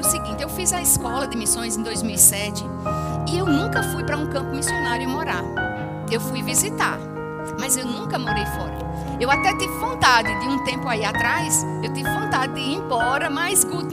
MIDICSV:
0, 0, Header, 1, 2, 480
1, 0, Start_track
1, 0, Tempo, 943396
1, 27, Time_signature, 3, 2, 24, 8
1, 986, Tempo, 918836
1, 2426, Tempo, 899550
1, 4346, Tempo, 1039861
1, 4826, Tempo, 940439
1, 5306, Tempo, 899550
1, 6266, Tempo, 938967
1, 7204, End_track
2, 0, Start_track
2, 0, Title_t, "Grand piano"
2, 0, Program_c, 0, 0
2, 0, Control_c, 0, 64, 127
2, 16, Note_on_c, 0, 87, 65
2, 22, Note_on_c, 0, 37, 47
2, 23, Note_on_c, 0, 75, 45
2, 34, Control_c, 0, 64, 0
2, 131, Control_c, 0, 64, 127
2, 143, Note_on_c, 0, 44, 34
2, 263, Note_on_c, 0, 56, 38
2, 340, Note_off_c, 0, 44, 0
2, 389, Note_on_c, 0, 61, 36
2, 460, Note_off_c, 0, 56, 0
2, 508, Note_on_c, 0, 65, 41
2, 510, Note_on_c, 0, 80, 32
2, 524, Note_on_c, 0, 85, 30
2, 541, Note_on_c, 0, 89, 30
2, 557, Note_on_c, 0, 92, 31
2, 582, Note_off_c, 0, 61, 0
2, 633, Note_on_c, 0, 68, 37
2, 701, Note_off_c, 0, 65, 0
2, 752, Note_on_c, 0, 65, 38
2, 822, Note_off_c, 0, 68, 0
2, 870, Note_on_c, 0, 68, 43
2, 941, Note_off_c, 0, 65, 0
2, 964, Note_off_c, 0, 37, 0
2, 966, Note_off_c, 0, 80, 0
2, 973, Note_off_c, 0, 85, 0
2, 981, Note_off_c, 0, 89, 0
2, 987, Note_off_c, 0, 68, 0
2, 989, Note_off_c, 0, 92, 0
2, 992, Note_on_c, 0, 41, 47
2, 994, Control_c, 0, 64, 0
2, 1068, Control_c, 0, 64, 127
2, 1106, Note_on_c, 0, 48, 34
2, 1204, Note_off_c, 0, 75, 0
2, 1221, Note_off_c, 0, 87, 0
2, 1225, Note_on_c, 0, 56, 42
2, 1297, Note_off_c, 0, 48, 0
2, 1350, Note_on_c, 0, 60, 39
2, 1417, Note_off_c, 0, 56, 0
2, 1453, Note_off_c, 0, 41, 0
2, 1466, Note_on_c, 0, 87, 65
2, 1468, Note_off_c, 0, 60, 0
2, 1468, Note_on_c, 0, 39, 50
2, 1468, Note_on_c, 0, 75, 51
2, 1473, Control_c, 0, 64, 0
2, 1556, Control_c, 0, 64, 127
2, 1589, Note_on_c, 0, 46, 38
2, 1707, Note_on_c, 0, 55, 39
2, 1765, Note_off_c, 0, 75, 0
2, 1779, Note_off_c, 0, 46, 0
2, 1784, Note_on_c, 0, 89, 71
2, 1785, Note_off_c, 0, 87, 0
2, 1790, Note_on_c, 0, 77, 53
2, 1824, Note_on_c, 0, 60, 40
2, 1898, Note_off_c, 0, 55, 0
2, 1935, Note_on_c, 0, 91, 82
2, 1938, Note_off_c, 0, 77, 0
2, 1941, Note_on_c, 0, 79, 56
2, 1943, Note_on_c, 0, 65, 42
2, 1945, Note_off_c, 0, 89, 0
2, 2018, Note_off_c, 0, 60, 0
2, 2062, Note_on_c, 0, 70, 40
2, 2138, Note_off_c, 0, 65, 0
2, 2184, Note_on_c, 0, 65, 42
2, 2257, Note_off_c, 0, 70, 0
2, 2302, Note_on_c, 0, 70, 45
2, 2377, Note_off_c, 0, 65, 0
2, 2403, Note_off_c, 0, 79, 0
2, 2415, Note_on_c, 0, 94, 80
2, 2420, Note_on_c, 0, 65, 44
2, 2421, Note_off_c, 0, 91, 0
2, 2423, Note_on_c, 0, 82, 63
2, 2494, Note_off_c, 0, 70, 0
2, 2538, Note_on_c, 0, 60, 36
2, 2614, Note_off_c, 0, 65, 0
2, 2655, Note_on_c, 0, 55, 41
2, 2732, Note_off_c, 0, 60, 0
2, 2774, Note_on_c, 0, 46, 38
2, 2850, Note_off_c, 0, 55, 0
2, 2880, Note_off_c, 0, 82, 0
2, 2883, Note_off_c, 0, 39, 0
2, 2892, Note_on_c, 0, 90, 74
2, 2897, Note_off_c, 0, 94, 0
2, 2897, Note_on_c, 0, 44, 57
2, 2897, Note_on_c, 0, 78, 58
2, 2898, Note_off_c, 0, 46, 0
2, 2910, Control_c, 0, 64, 0
2, 2980, Control_c, 0, 64, 127
2, 3017, Note_on_c, 0, 51, 44
2, 3136, Note_on_c, 0, 56, 42
2, 3216, Note_off_c, 0, 51, 0
2, 3254, Note_on_c, 0, 60, 45
2, 3335, Note_off_c, 0, 56, 0
2, 3382, Note_on_c, 0, 63, 44
2, 3453, Note_off_c, 0, 60, 0
2, 3502, Note_on_c, 0, 70, 42
2, 3575, Note_off_c, 0, 63, 0
2, 3616, Note_on_c, 0, 63, 49
2, 3693, Note_off_c, 0, 70, 0
2, 3742, Note_on_c, 0, 70, 54
2, 3810, Note_off_c, 0, 63, 0
2, 3865, Note_on_c, 0, 63, 44
2, 3933, Note_off_c, 0, 70, 0
2, 3976, Note_on_c, 0, 60, 42
2, 4054, Note_off_c, 0, 63, 0
2, 4077, Note_off_c, 0, 78, 0
2, 4096, Note_off_c, 0, 90, 0
2, 4096, Note_on_c, 0, 56, 45
2, 4171, Note_off_c, 0, 60, 0
2, 4217, Note_on_c, 0, 51, 41
2, 4294, Note_off_c, 0, 56, 0
2, 4322, Note_off_c, 0, 44, 0
2, 4334, Note_on_c, 0, 92, 86
2, 4338, Note_on_c, 0, 37, 57
2, 4338, Note_on_c, 0, 80, 65
2, 4344, Note_off_c, 0, 51, 0
2, 4355, Control_c, 0, 64, 0
2, 4431, Control_c, 0, 64, 127
2, 4457, Note_on_c, 0, 44, 45
2, 4580, Note_on_c, 0, 52, 47
2, 4655, Note_off_c, 0, 44, 0
2, 4701, Note_on_c, 0, 61, 47
2, 4778, Note_off_c, 0, 52, 0
2, 4804, Note_off_c, 0, 80, 0
2, 4818, Note_on_c, 0, 97, 88
2, 4821, Note_off_c, 0, 92, 0
2, 4824, Note_on_c, 0, 85, 69
2, 4825, Note_on_c, 0, 63, 52
2, 4901, Note_off_c, 0, 61, 0
2, 4957, Note_on_c, 0, 71, 45
2, 5026, Note_off_c, 0, 63, 0
2, 5079, Note_on_c, 0, 63, 46
2, 5146, Note_off_c, 0, 71, 0
2, 5196, Note_on_c, 0, 71, 51
2, 5262, Note_off_c, 0, 63, 0
2, 5284, Note_off_c, 0, 85, 0
2, 5296, Note_on_c, 0, 95, 92
2, 5301, Note_off_c, 0, 97, 0
2, 5302, Note_on_c, 0, 63, 50
2, 5305, Note_on_c, 0, 83, 73
2, 5379, Note_off_c, 0, 71, 0
2, 5429, Note_on_c, 0, 61, 44
2, 5493, Note_off_c, 0, 63, 0
2, 5545, Note_on_c, 0, 52, 48
2, 5615, Note_off_c, 0, 61, 0
2, 5658, Note_on_c, 0, 44, 40
2, 5732, Note_off_c, 0, 52, 0
2, 5752, Note_off_c, 0, 37, 0
2, 5757, Note_off_c, 0, 83, 0
2, 5764, Note_off_c, 0, 44, 0
2, 5772, Note_on_c, 0, 44, 55
2, 5772, Note_on_c, 0, 94, 93
2, 5773, Note_off_c, 0, 95, 0
2, 5775, Note_on_c, 0, 82, 67
2, 5788, Control_c, 0, 64, 0
2, 5872, Control_c, 0, 64, 127
2, 5901, Note_on_c, 0, 51, 47
2, 6021, Note_on_c, 0, 54, 48
2, 6096, Note_off_c, 0, 51, 0
2, 6139, Note_on_c, 0, 61, 44
2, 6218, Note_off_c, 0, 54, 0
2, 6243, Note_off_c, 0, 82, 0
2, 6255, Note_on_c, 0, 92, 93
2, 6262, Note_on_c, 0, 63, 52
2, 6263, Note_off_c, 0, 94, 0
2, 6263, Note_on_c, 0, 80, 67
2, 6335, Note_off_c, 0, 61, 0
2, 6378, Note_on_c, 0, 70, 46
2, 6452, Note_off_c, 0, 63, 0
2, 6501, Note_on_c, 0, 63, 47
2, 6569, Note_off_c, 0, 70, 0
2, 6615, Note_on_c, 0, 70, 49
2, 6691, Note_off_c, 0, 63, 0
2, 6718, Note_off_c, 0, 80, 0
2, 6735, Note_off_c, 0, 92, 0
2, 6741, Note_on_c, 0, 90, 87
2, 6746, Note_on_c, 0, 78, 64
2, 6747, Note_on_c, 0, 63, 52
2, 6811, Note_off_c, 0, 70, 0
2, 6865, Note_on_c, 0, 61, 39
2, 6939, Note_off_c, 0, 63, 0
2, 6994, Note_on_c, 0, 54, 48
2, 7059, Note_off_c, 0, 61, 0
2, 7111, Note_on_c, 0, 51, 41
2, 7184, Note_off_c, 0, 54, 0
2, 7204, Note_off_c, 0, 44, 0
2, 7204, Note_off_c, 0, 51, 0
2, 7204, Note_off_c, 0, 78, 0
2, 7204, Note_off_c, 0, 90, 0
2, 7204, End_track
0, 0, End_of_file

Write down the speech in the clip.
o seguinte: eu fiz a escola de missões em 2007 e eu nunca fui para um campo missionário morar. Eu fui visitar, mas eu nunca morei fora. Eu até tive vontade, de um tempo aí atrás, eu tive vontade de ir embora, mas Guto